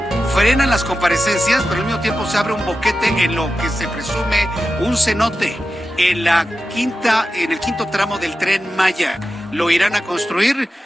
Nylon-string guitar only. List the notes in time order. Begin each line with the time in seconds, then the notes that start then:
0.13 A#3
0.63 F4 A#4 C#5
1.11 F4 A#4 C#5
1.62 D#3
2.10 C4 D#4 G4
2.59 C4 D#4 G4
3.09 A#3
3.58 G#4 A#4 D5
4.08 G#4 A#4 D5
4.59 D#3
5.09 D#4 G4 A#4
5.59 D#4 G4 A#4
6.10 G#3
6.60 G#3 D#4 C5
7.11 D#4 G#4 C5
7.64 D#3
8.13 D#4 G4 A#4
8.65 D#4 G4 A#4
9.16 G#3
9.67 G#4 A#4 C5
10.17 G#4 A#4 C5